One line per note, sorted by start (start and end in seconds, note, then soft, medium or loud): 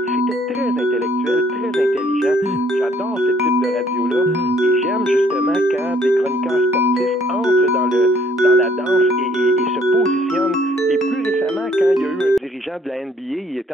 0.08 0.24 B3 medium
0.31 0.48 B4 medium
0.55 0.72 B3 medium
0.79 0.95 F#4 medium
1.02 1.19 B3 medium
1.27 1.43 F#4 medium
1.50 1.67 B3 soft
1.74 1.90 G4 medium
1.97 2.14 D4 medium
2.22 2.38 G4 medium
2.46 2.62 B3 medium
2.70 2.86 G4 medium
2.93 3.09 B3 medium
3.16 3.33 F#4 medium
3.40 3.56 B3 medium
3.64 3.81 B4 medium
3.87 4.04 B3 medium
4.11 4.28 F#4 medium
4.35 4.52 B3 medium
4.58 4.75 F#4 medium
4.83 4.99 B3 medium
5.06 5.23 G4 medium
5.30 5.47 D4 medium
5.55 5.71 G4 medium
5.78 5.95 B3 medium
6.02 6.18 G4 medium
6.26 6.43 B3 medium
6.49 6.66 F#4 medium
6.73 6.90 B3 medium
6.97 7.13 B4 medium
7.21 7.37 B3 medium
7.44 7.61 F#4 medium
7.68 7.85 B3 medium
7.91 8.08 F#4 medium
8.16 8.32 B3 medium
8.38 8.56 F#4 medium
8.63 8.80 B3 medium
8.86 9.03 F#4 medium
9.10 9.27 B3 medium
9.34 9.51 F#4 medium
9.58 9.75 B3 medium
9.81 9.98 F#4 medium
10.06 10.23 C#4 medium
10.30 10.47 E4 medium
10.54 10.71 C#4 medium
10.78 10.94 A4 medium
11.01 11.18 C#4 medium
11.25 11.42 A4 medium
11.49 11.66 E4 medium
11.73 11.89 G4 medium
11.97 12.13 C4 medium
12.20 12.37 G4 medium